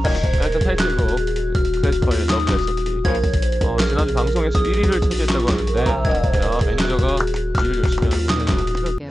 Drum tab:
CC |x---------------|----------------|----------------|----------------|
HH |xxxxxxx-xxxxxxx-|xxxxxxo-xxxxxxx-|xxxxxxx-xxxxxxx-|xxxxxxo-xxxxxxx-|
CP |--------x-------|--------x-x-----|--------x-------|--------x-x-----|
SD |--------o-------|--------o-o-----|--------o-------|--------o-o-----|
BD |o-oo--o---o-----|o--o-o----o-----|o-oo--o---o-----|o--o-o----o---o-|

CC |----------------|----------------|
HH |xxxxxxx-xxxxxxx-|xxxxxxo-xxxxxxx-|
CP |--------x-------|--------x-x-----|
SD |--------o-------|--------o-o-----|
BD |o-oo--o---o-----|o--o-o----o-----|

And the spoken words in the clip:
아, 일단 타이틀곡 네, 클래지콰이의 Love Recipe. 어, 지난주 방송 횟수 1위를 차지했다고 하는데 와. 야 매니저가 일을 열심히 하는군요. 네. 그러게요.